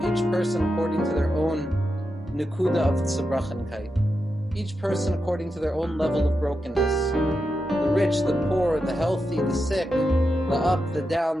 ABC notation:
X:1
M:4/4
L:1/8
Q:"Swing" 1/4=107
K:Cm
V:1 name="Grand piano"
[A,F]2 [A,E] _D4 z | z8 | z8 | [B,G] E2 [F,D]4 [F,_D]- |
[F,_D]2 z [E,C]4 z |]
V:2 name="Grand piano" clef=bass
z3 [F,G,B,] z4 | z [E,G,B,C]3 z4 | z [F,G,=B,D] z3 [F,G,B,D] z2 | z [E,G,B,D] z3 [E,G,B,C] z2 |
z [_D,F,A,C] z3 [D,F,G,B,] z2 |]
V:3 name="Upright bass" clef=bass
B,,,2 F,,2 E,,2 G,,2 | A,,2 F,,2 (3G,, E,, C,, A,,2 | G,,2 F,,2 (3E,, D,, =B,,, D,,2 | C,,2 G,,,2 A,,,2 G,,,2 |
B,,,2 (3_D,, B,,, A,,, E,,2 G,,2 |]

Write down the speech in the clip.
each person according to their own Nukuda of Tzabrachenkite. each person according to their own level of brokenness. The rich, the poor, the healthy, the sick, the up, the down,